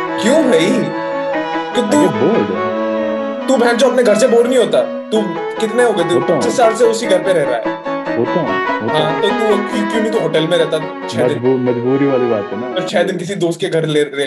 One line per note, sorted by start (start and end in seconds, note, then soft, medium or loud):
0.00 1.69 E3 medium
0.08 0.31 E4 medium
0.08 0.90 C#5 medium
0.08 0.49 A5 medium
0.30 0.51 D#4 medium
0.50 0.70 C#4 medium
0.50 1.33 A5 medium
0.71 0.79 D#4 medium
0.91 1.12 E4 medium
0.91 1.34 C#5 medium
1.13 1.21 C#4 medium
1.32 1.41 D#4 loud
1.32 1.72 B4 medium
1.32 1.73 G#5 medium
1.53 1.61 E4 medium
1.72 2.57 G#3 medium
1.72 1.82 G#4 medium
1.72 2.56 B4 medium
1.72 2.51 E5 medium
1.93 2.01 B4 loud
2.14 2.22 A4 medium
2.34 2.42 G#4 medium
2.55 3.40 A3 medium
2.55 2.75 F#4 medium
2.55 3.43 C#5 medium
2.55 3.43 E5 medium
2.76 2.99 E4 medium
2.97 3.18 D#4 medium
3.19 3.40 C#4 medium
3.40 4.91 B3 medium
3.40 3.86 C#4 medium
3.40 3.83 B4 medium
3.40 3.84 D#5 medium
3.84 4.93 B3 medium
3.84 3.92 B4 medium
3.84 4.92 D#5 soft
4.05 4.29 E5 medium
4.28 4.37 D#5 medium
4.38 4.59 C#5 soft
4.60 4.64 D#5 soft
4.70 5.14 C#5 medium
5.14 5.22 E3 medium
5.14 5.37 E4 medium
5.14 5.23 B4 soft
5.14 5.23 G#5 medium
5.35 5.44 E3 soft
5.35 5.59 A4 medium
5.35 5.43 B4 soft
5.35 5.44 G#5 soft
5.56 5.65 E3 medium
5.56 5.68 G#4 medium
5.56 5.64 B4 soft
5.56 5.67 G#5 soft
5.69 5.88 F#4 medium
5.78 5.86 E3 medium
5.78 5.86 B4 soft
5.78 5.88 G#5 soft
5.89 6.01 G#4 medium
5.99 6.07 E3 medium
5.99 6.43 F#4 medium
5.99 6.08 B4 soft
5.99 6.09 G#5 medium
6.20 6.28 E3 soft
6.20 6.29 B4 soft
6.20 6.29 G#5 soft
6.41 6.49 E3 medium
6.41 6.62 E4 medium
6.41 6.49 B4 medium
6.41 6.50 G#5 soft
6.62 6.70 E3 medium
6.62 6.71 F#4 medium
6.62 6.70 B4 soft
6.62 6.72 G#5 soft
6.82 6.92 E3 medium
6.82 6.91 E4 medium
6.82 6.90 C#5 medium
6.82 6.92 A5 medium
7.03 7.12 E3 medium
7.03 7.24 D#4 medium
7.03 7.11 C#5 soft
7.03 7.13 A5 soft
7.23 7.33 E3 medium
7.23 7.32 C#4 medium
7.23 7.31 C#5 medium
7.23 7.34 A5 medium
7.44 7.52 E3 soft
7.44 7.52 D#4 medium
7.44 7.52 C#5 medium
7.44 7.54 A5 medium
7.63 7.73 E3 medium
7.63 7.72 E4 medium
7.63 7.71 C#5 medium
7.63 7.74 A5 medium
7.84 7.94 E3 medium
7.84 8.05 C#4 medium
7.84 7.92 C#5 medium
7.84 7.93 A5 medium
8.05 8.14 E3 medium
8.05 8.14 D#4 loud
8.05 8.13 C#5 medium
8.05 8.13 A5 medium
8.25 8.35 E3 medium
8.25 8.46 E4 medium
8.25 8.33 C#5 medium
8.25 8.35 A5 medium
8.47 8.56 C#4 medium
8.47 8.66 F#4 loud
8.47 8.55 A#4 medium
8.47 8.56 E5 medium
8.66 8.76 C#4 medium
8.66 8.75 A#4 medium
8.66 8.74 B4 loud
8.66 8.76 E5 medium
8.87 8.95 C#4 medium
8.87 8.99 A#4 medium
8.87 8.96 A#4 medium
8.87 8.96 E5 medium
8.98 9.20 G#4 medium
9.09 9.17 C#4 medium
9.09 9.17 A#4 medium
9.09 9.17 E5 medium
9.19 9.30 A#4 medium
9.29 9.37 B3 medium
9.29 9.52 G#4 loud
9.29 9.37 B4 medium
9.29 9.38 D#5 medium
9.50 9.58 B3 medium
9.50 9.72 F#4 medium
9.50 9.59 B4 medium
9.50 9.59 D#5 medium
9.72 9.80 B3 medium
9.72 9.94 E4 loud
9.72 9.81 B4 medium
9.72 9.80 D#5 medium
9.93 10.01 B3 medium
9.93 10.16 D#4 medium
9.93 10.02 B4 medium
9.93 10.02 D#5 medium
10.14 10.22 F#3 medium
10.14 10.23 C#4 medium
10.14 10.23 A#4 soft
10.14 10.23 C#5 medium
10.22 10.30 B3 medium
10.29 11.44 C#4 medium
10.37 10.45 F#3 medium
10.37 10.45 A#4 soft
10.37 10.46 C#5 soft
10.58 10.67 F#3 medium
10.58 10.66 A#4 soft
10.58 10.68 C#5 soft
10.80 10.90 F#3 medium
10.80 10.88 A#4 medium
10.80 10.89 C#5 soft
11.02 11.10 F#3 medium
11.02 11.10 A#4 soft
11.02 11.10 C#5 soft
11.23 11.31 F#3 soft
11.23 11.32 A#4 soft
11.23 11.32 C#5 soft
11.44 11.68 F#4 medium
11.44 11.53 A#4 soft
11.44 11.52 C#5 soft
11.66 11.74 A#4 soft
11.66 11.87 A#4 medium
11.66 11.74 C#5 soft
11.88 12.69 B2 soft
11.88 12.11 F#4 soft
11.88 12.50 G#4 medium
11.88 12.11 D#5 soft
12.09 12.32 B4 soft
12.09 12.33 F#5 soft
12.31 12.53 F#4 soft
12.31 12.55 D#5 soft
12.52 12.74 F#4 medium
12.52 12.72 B4 soft
12.52 12.73 F#5 soft
12.72 12.89 F#2 soft
12.72 12.89 E4 medium
12.72 12.89 C#5 soft
12.72 12.89 F#5 soft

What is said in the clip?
क्यों भाई? कि तू बोर्ड तू बहन जो अपने घर से बोर नहीं होता तू कितने हो गए? तू पच्चीस साल से उसी घर पे रह रहा है। होता हूँ होता हाँ तो तू क्यों क्यों नहीं तू होटल में रहता छह दिन? मजबूर मजबूरी वाली बात है ना। फिर छह दिन किसी दोस्त के घर ले रह